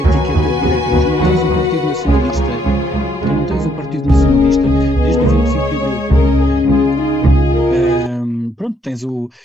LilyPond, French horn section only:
\new Staff \with { instrumentName = "French horn section" } { \time 7/8 \key des \mixolydian \tempo 4 = 104 << { ges'2.~ ges'8 | f'4 f8 ges8 f8 ees8 des8 | des'4. ces'8 bes8 aes4 | des'4. ees'8 f'4. | } \\ { ees2.~ ees8~ | ees4 r2 r8 | r2. r8 | r2. r8 | } >> }